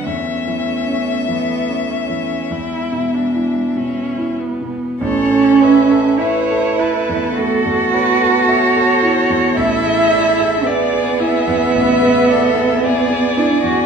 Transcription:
X:1
M:4/4
L:1/16
Q:1/4=52
K:A
V:1 name="Viola"
C4 B,2 C2 E2 D2 C2 B,2 | c2 e2 c2 B2 A2 B2 c4 | e4 d2 e6 d4 |]
V:2 name="Violin"
e12- e2 z2 | A2 B2 B2 A8- A2- | A4 G4 B2 A2 G4 |]
V:3 name="Grand piano"
(3E,,2 E,2 C2 (3E,2 C2 E,2 (3E,,2 B,,2 E2 (3B,,2 E2 B,,2 | A,,, A, c A e A E E,, A, E,, c A e A E E,, | A,,, G, d G e G E E,, A,,, G, d G e G E E,, |]
V:4 name="Cello"
A,8 G,8 | C4 E4 F8 | E4 B,8- B,2 D F |]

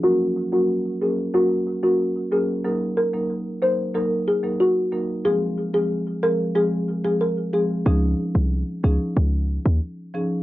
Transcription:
X:1
M:4/4
L:1/16
Q:1/4=92
K:Db
V:1 name="Marimba"
G2 z G z2 A z G z2 G z2 A z | z2 B z3 c2 B z A z G3 z | A2 z A z2 B z A z2 A B z A z | z16 |]
V:2 name="Marimba"
[G,B,DB] z2 [G,B,DB]3 [G,B,DB]2 [G,B,DB]3 [G,B,DB] z2 [G,B,DB] z | [G,B,EB] z2 [G,B,EB]3 [G,B,EB]2 [G,B,EB]3 [G,B,EB] z2 [G,B,EB] z | [F,A,CA] z2 [F,A,CA]3 [F,A,CA]2 [F,A,CA]3 [F,A,CA] z2 [F,A,CA] z | [F,DEA]6 [F,DEA]2 z6 [F,DEA] z |]
V:3 name="808-style bass" clef=bass
z16 | z16 | z16 | D,,2 z C,,2 z D,, z D,,3 E,, z4 |]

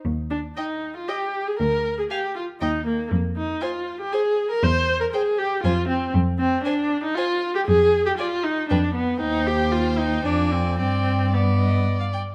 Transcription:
X:1
M:3/4
L:1/16
Q:1/4=117
K:Eb
V:1 name="Violin"
z4 g4 g4 | z4 a4 g4 | z4 a4 a4 | z4 g4 a4 |
[K:Gphr] z4 a4 a4 | z4 a4 g4 | g8 a4 | g4 d2 e3 f g2 |]
V:2 name="Violin"
z4 e4 e4 | z4 f4 e4 | z4 c4 c4 | z4 c4 c4 |
[K:Gphr] z4 c4 c4 | z4 d4 =B4 | c8 d4 | d4 d6 z2 |]
V:3 name="Viola"
z2 D2 E3 F G3 A | B3 A G2 F2 E2 B,2 | z2 E2 F3 G A3 B | c3 B A2 G2 F2 C2 |
[K:Gphr] z2 C2 D3 E F3 G | A3 G F2 E2 D2 =B,2 | E2 G2 F2 E2 D2 C2 | C4 =B,4 z4 |]
V:4 name="Cello" clef=bass
E,,4 z8 | D,,4 z4 E,,4 | F,,4 z8 | =E,,4 z4 F,,4 |
[K:Gphr] F,,4 z8 | F,,4 z4 F,,4 | E,,8 F,,4 | G,,8- G,,2 z2 |]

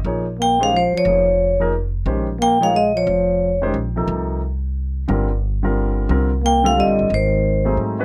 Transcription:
X:1
M:3/4
L:1/8
Q:"Swing" 1/4=179
K:Bbdor
V:1 name="Vibraphone"
z2 g f c d- | d3 z3 | z2 g f e d- | d3 z3 |
z6 | z6 | z2 g f e2 | c4 z2 |]
V:2 name="Grand piano"
[F,B,EAd] z2 [E,A,DGc] z2 | [F,B,EAd] z2 [F,B,EAB] z2 | [E,A,DGc] z2 [F,B,EAd] z2 | z3 [E,A,DGc] z [C,F,B,E=A]- |
[C,F,B,E=A]2 z4 | [=D,G,CFB] z2 [D,G,CFB]3 | [=D,G,CFB] z2 [D,G,CF=A]3 | z3 [_G,=A,CE_A]2 [E,_A,D_G_c] |]
V:3 name="Trombone" clef=bass
z2 B, A, F, F,- | F,3 z3 | z2 B, A, A, F,- | F,3 z3 |
z6 | z6 | z2 B, =A, G,2 | E,4 z2 |]
V:4 name="Upright bass" clef=bass
B,,,4- B,,, z | F,,,6 | B,,,6 | F,,,4 B,,,2 |
C,,6 | G,,,6 | C,,4- (3C,, B,,, G,,, | A,,,4 A,,2 |]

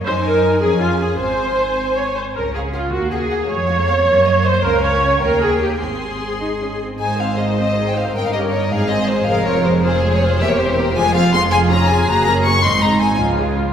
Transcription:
X:1
M:6/8
L:1/16
Q:3/8=106
K:Db
V:1 name="Violin section"
a6 a6 | a8- a2 z2 | z2 f2 f2 z2 g2 g2 | z2 f2 f2 z2 e2 e2 |
[K:Ab] f6 g6 | c'8- c'2 z2 | a2 f2 e2 e3 g f2 | g f e2 d e f2 e2 c2 |
f2 d2 c2 c3 d c2 | =e d c2 B c a2 f2 c'2 | [K:Db] a2 b2 a2 b2 b2 d'2 | c'2 b2 a2 z6 |]
V:2 name="Violin section"
c2 B4 A2 F2 A2 | c8 d2 c2 | B2 A2 F2 G2 A4 | d8- d2 c2 |
[K:Ab] B2 d4 B2 A2 G2 | A8- A2 z2 | c12 | B6 A6 |
B6 A6 | G6 F6 | [K:Db] A12 | E6 F6 |]
V:3 name="Viola section"
c2 B4 A2 F2 A2 | c8 d2 c2 | B2 A2 F2 G2 A4 | d8- d2 c2 |
[K:Ab] B2 d4 B2 A2 G2 | A8- A2 z2 | [EA]2 [Cc]2 [EA]2 [Cc]2 [EA]2 [Cc]2 | [EB]2 [DG]2 [EB]2 [EA]2 [Cc]2 [EA]2 |
[A,A]2 [CF]2 [A,A]2 [CF]2 [A,A]2 [CF]2 | [B,B]2 [Cc]2 [B,B]2 [A,A]2 [CF]2 [A,A]2 | [K:Db] [FA]2 [DF]2 [FA]2 [B,G]2 [DB]2 [B,G]2 | [CE]2 [A,C]2 [CE]2 [F,F]2 [A,A]2 [F,F]2 |]
V:4 name="Cello section"
E6 D6 | C8- C z3 | D6 B,6 | A,2 B,2 C2 B,6 |
[K:Ab] D6 B,6 | C6 E2 D2 C2 | A,,12 | G,,6 A,,6 |
F,,12 | =E,,6 F,,6- | [K:Db] F,,6 G,,6 | A,,6 D,6 |]
V:5 name="Double bass section" clef=bass
G,,6 F,,6 | A,,,8- A,,,2 z2 | D,,6 E,,6 | F,,6 G,,6 |
[K:Ab] D,,6 E,,6 | A,,,8- A,,,2 z2 | A,,,12 | G,,,6 A,,,6 |
F,,,12 | =E,,,6 F,,,6- | [K:Db] F,,,6 G,,,6 | A,,,6 D,,6 |]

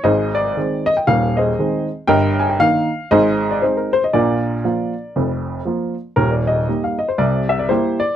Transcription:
X:1
M:4/4
L:1/16
Q:"Swing" 1/4=118
K:Eb
V:1 name="Upright piano"
[Ace]2 d4 e g f2 [Ace]4 z2 | [Beg]2 a g f4 [Ace]3 d c B c e | [FBd]12- [FBd]2 z2 | B d e3 f e c d2 =e d [=EGc]2 d2 |]
V:2 name="Upright piano" clef=bass
[A,,,A,,]4 [E,A,C]4 [E,,,E,,]4 [E,A,C]4 | [G,,,G,,]4 [E,B,E]4 [A,,,A,,]4 [A,CE]4 | [B,,,B,,]4 [F,B,F]4 [F,,,F,,]4 [F,B,F]4 | [E,,,E,,]4 [G,B,E]4 [C,,C,]4 [G,B,]4 |]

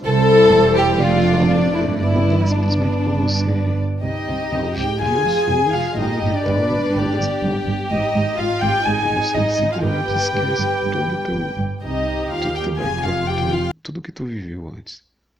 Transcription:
X:1
M:4/4
L:1/16
Q:1/4=123
K:Gmix
V:1 name="Violin section"
c8 d8 | d4 d8- d2 z2 | [K:Cm] e6 g2 a6 f2 | e3 d8- d3 z2 |
e4 f2 g2 a4 e3 f | g12- g2 z2 | e4 f2 g2 a2 f2 g2 f2 |]
V:2 name="Violin section"
A6 G2 F4 D2 E2 | E4 D8- D2 z2 | [K:Cm] G8 F4 A4 | G4 =B4 G8- |
G4 F4 E8 | =B12- B2 z2 | G8 F8 |]
V:3 name="Viola section"
[G,E]8 [A,D]8 | [B,D]4 [B,D]8- [B,D]2 z2 | [K:Cm] E6 G2 A6 F2 | E3 D8- D3 z2 |
E4 F2 G2 A4 E3 F | G12- G2 z2 | E4 F2 G2 A2 F2 G2 F2 |]
V:4 name="Cello section" clef=bass
C,4 E,,4 F,,8 | G,,12- G,,2 z2 | [K:Cm] C,2 C,2 C,2 C,2 F,,2 F,,2 F,,2 F,,2 | G,,2 G,,2 G,,2 G,,2 G,,2 G,,2 G,,2 G,,2 |
A,,2 A,,2 A,,2 A,,2 A,,2 A,,2 A,,2 A,,2 | G,,2 G,,2 G,,2 G,,2 G,,2 G,,2 G,,2 G,,2 | C,4 E,,4 F,,8 |]
V:5 name="Double bass section" clef=bass
C,,4 E,,,4 F,,,8 | G,,,12- G,,,2 z2 | [K:Cm] C,,2 C,,2 C,,2 C,,2 F,,,2 F,,,2 F,,,2 F,,,2 | G,,,2 G,,,2 G,,,2 G,,,2 G,,,2 G,,,2 G,,,2 G,,,2 |
A,,,2 A,,,2 A,,,2 A,,,2 A,,,2 A,,,2 A,,,2 A,,,2 | G,,,2 G,,,2 G,,,2 G,,,2 G,,,2 G,,,2 G,,,2 G,,,2 | C,,4 E,,4 F,,,8 |]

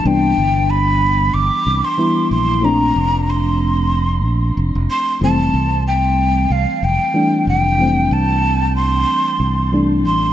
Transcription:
X:1
M:4/4
L:1/16
Q:"Swing 16ths" 1/4=93
K:F
V:1 name="Flute"
g4 =b4 d'3 c'3 c'2 | b4 c'8 z2 c'2 | a4 g4 f2 g4 g2- | g2 a4 c'6 z2 c'2 |]
V:2 name="FM electric piano"
[E,G,=B,D]12 [E,G,B,E]4 | [F,A,CD]12 z4 | [E,G,A,C]12 [E,G,A,D]4 | [E,G,A,C]12 [E,G,A,D]4 |]
V:3 name="Fingered electric bass" clef=bass
C,,2 G,,,6 G,,, z C,, z3 B,,,2- | B,,,2 F,,,8 B,,,2 F,,, F,,, z2 | F,,,2 C,,6 C,, z F,,, z3 F,,,2- | F,,,2 C,,6 z2 C,,4 A,,,2 |]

